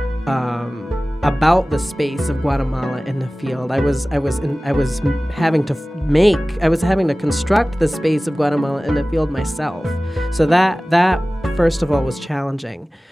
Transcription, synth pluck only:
0.27 E3 A3 B3 A4
1.23 E3 A3 C#4 F#4
1.71 E3 A3 C#4 F#4
2.18 E3 A3 C#4 F#4
2.82 E3 A3 C#4 F#4
3.46 E3 A3 C#4 F#4
3.78 D#3 A3 B3 F#4
4.27 D#3 A3 B3 F#4
4.74 D#3 A3 B3 F#4
5.37 D#3 A3 B3 F#4
6.33 E3 A3 C#4 F#4
6.82 E3 A3 C#4 F#4
7.29 E3 A3 C#4 F#4
7.93 E3 A3 C#4 F#4
8.57 E3 A3 C#4 F#4
8.89 E3 A3 B3 A4
9.37 E3 A3 B3 A4
9.84 E3 A3 B3 A4
10.48 E3 A3 B3 A4
11.44 E3 A3 C#4 F#4
11.93 E3 A3 C#4 F#4

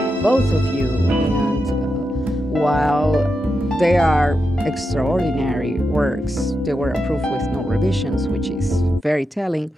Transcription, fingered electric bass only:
0.21 muted fingered electric bass stroke
0.38 G1
0.80 A1
0.97 F2
1.09 C2
1.27 A1
1.56 B1
1.68 C2
2.15 C2
2.26 B1
2.74 B1
2.87 muted fingered electric bass stroke
3.03 G1
3.44 C2
3.62 C2
3.90 G1
4.02 F1
4.31 F1
4.78 muted fingered electric bass stroke
4.90 A1
5.77 C#2
5.94 C2
6.24 A#1
6.36 C2
6.84 C2
6.96 B1
7.42 B1
7.53 muted fingered electric bass stroke
7.70 G1
8.13 C2
8.30 C2
8.60 G1
8.71 F1

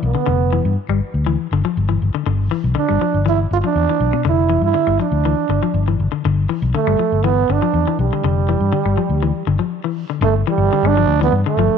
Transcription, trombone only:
0.05 B3
2.78 D4
3.29 E4
3.53 F4
3.66 D4
4.29 E4
4.65 E4
5.02 D4
6.76 A3
7.24 B3
7.52 D4
8.00 G3
10.24 A3
10.49 G3
10.88 D4
11.24 B3
11.48 A3

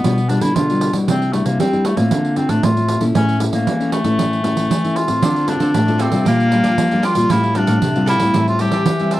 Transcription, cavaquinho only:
5.22 F4 A4 C5 D5
5.36 A4 C5 D5
5.47 F4 A4 C5 D5
5.60 F4 A4 C5 D5
5.86 A4 C5 D5
5.98 F4 A4 C5 D5
6.25 D4 A#4 D5 G5
6.51 D4 A#4 D5 G5
6.63 D4 A#4 D5 G5
6.91 A#4 D5 G5
7.03 D4 A#4 D5 G5
7.15 A#4 D5 G5
7.29 G4 A4 F5 A5
7.43 G4 F5 A5
7.54 G4 A4 F5 A5
7.67 G4 A4 F5 A5
7.95 G4 F5 A5
8.06 G4 A4 F5 A5
8.33 G4 C5 E5 A5
8.59 G4 C5 E5 A5
8.72 G4 C5 E5 A5
9.00 C5 E5 A5
9.11 G4 C5 E5 A5

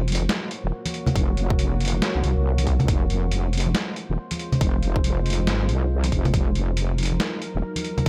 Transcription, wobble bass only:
Already playing: F1
0.64 D#1
1.16 F1
2.15 C2
2.24 C2
2.37 C2
2.88 F1
4.10 D#1
4.61 F1
5.48 G#1
5.69 C2
6.12 F1
6.34 F1
7.55 D#1

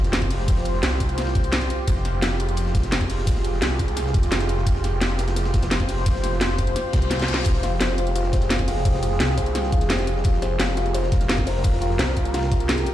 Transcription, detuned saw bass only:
Already playing: F1
0.48 F1
0.83 C2
1.88 F1
2.22 F1
2.75 F1
3.27 F1
3.62 C2
4.14 F1
4.67 F1
5.02 F1
5.54 F1
6.06 F1
6.41 F1
6.93 C2
7.46 F1
7.81 F1
8.33 F1
8.85 F1
9.20 C2
9.73 F1
10.25 F1
10.60 F1
11.12 F1
11.64 F1
11.99 C2

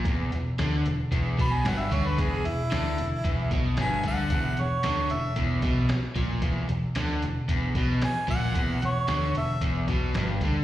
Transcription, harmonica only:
1.41 B5
1.54 G#5
1.69 F#5
1.80 E5
1.94 C#5
2.08 B4
2.20 G#4
2.47 E4
3.81 G#5
4.08 F#5
4.61 C#5
5.12 E5
8.04 G#5
8.30 F#5
8.85 C#5
9.37 E5

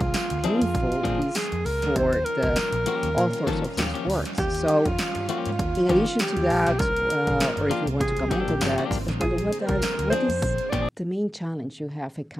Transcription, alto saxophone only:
0.01 F4
0.46 F4
1.36 G#4
1.66 A#4
1.96 C5
2.25 A#4
4.39 G4
4.86 F4
5.30 F4
6.21 G4
6.79 A#4
7.70 F4
8.00 G#4
8.29 G4
9.21 G#4
9.60 C5
9.66 A#4
10.10 C5
10.70 D5

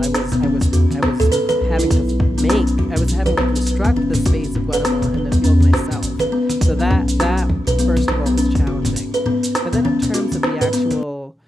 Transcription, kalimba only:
Already playing: B3
0.32 B3
0.43 C#4
0.73 F#4
1.02 B3
1.20 A4
1.32 B4
1.49 B4
1.79 E4
1.90 B3
2.38 B3
2.49 C#4
2.79 F#4
3.26 B4
3.38 B3
3.85 B3
3.97 C#4
4.26 F#4
4.73 B4
4.85 B3
5.32 B3
5.44 C#4
5.73 F#4
6.20 B4
6.32 B3
6.79 B3
6.91 C#4
7.20 F#4
7.67 B4
7.79 B3
8.26 B3
8.38 C#4
8.67 F#4
9.14 B4
9.26 B3
9.73 B3
9.85 C#4
10.14 F#4
10.61 B4
10.73 B3

